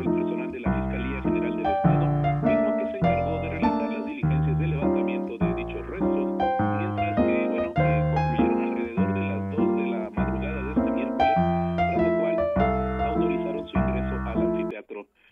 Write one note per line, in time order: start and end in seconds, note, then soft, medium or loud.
0.05 0.46 F3 soft
0.05 0.46 A3 soft
0.05 0.47 D#4 soft
0.66 1.16 C2 medium
1.24 1.65 F3 soft
1.24 1.66 A3 soft
1.24 1.66 D#4 medium
1.65 2.79 D5 medium
1.65 2.19 G5 medium
1.84 2.35 A#1 medium
1.84 2.35 D3 medium
2.24 2.29 F5 medium
2.43 2.84 A3 medium
2.43 2.84 A#3 soft
2.43 2.85 D4 medium
2.43 3.00 E5 medium
3.02 3.53 F1 medium
3.02 4.18 D5 medium
3.02 3.58 F5 medium
3.62 4.03 A3 soft
3.62 4.03 A#3 soft
3.62 4.03 D4 medium
3.62 4.08 A5 medium
4.23 4.74 D#2 medium
4.82 5.23 G3 soft
4.82 5.23 C#4 soft
4.82 5.23 D#4 soft
4.82 5.23 F4 medium
5.41 5.92 A#1 medium
6.00 6.42 G3 soft
6.00 6.42 C#4 soft
6.00 6.42 D#4 soft
6.00 6.42 F4 soft
6.40 7.56 C5 medium
6.40 7.01 G5 medium
6.59 7.11 G#2 medium
6.98 7.17 F5 medium
7.17 7.60 G#3 soft
7.17 7.60 A#3 soft
7.17 7.60 C4 soft
7.17 7.60 F4 medium
7.17 7.55 D#5 medium
7.58 7.63 D#5 medium
7.76 8.30 D#2 medium
7.76 8.94 C5 medium
7.76 8.18 F5 medium
8.16 8.73 G#5 medium
8.38 8.80 G#3 soft
8.38 8.80 A#3 soft
8.38 8.80 C4 soft
8.38 8.80 F4 medium
8.97 9.49 G2 medium
9.58 9.99 G3 soft
9.58 9.99 A#3 soft
9.58 10.00 F4 medium
10.17 10.69 C2 medium
10.76 11.18 A#3 soft
10.76 11.18 C4 soft
10.76 11.19 C#4 soft
10.76 11.19 E4 medium
11.20 11.97 E5 medium
11.20 11.80 G5 medium
11.36 11.88 F2 medium
11.78 11.96 F5 medium
11.95 12.38 F3 medium
11.95 12.38 A3 soft
11.95 12.38 E4 medium
11.95 12.38 E5 medium
12.38 12.58 D5 medium
12.56 13.08 C2 medium
12.56 12.98 F5 medium
12.60 13.73 A4 medium
12.99 13.53 F5 medium
13.15 13.57 F3 soft
13.15 13.57 A3 soft
13.15 13.58 E4 medium
13.75 14.27 C2 medium
14.35 14.71 F3 soft
14.35 14.71 A3 soft
14.35 14.71 E4 medium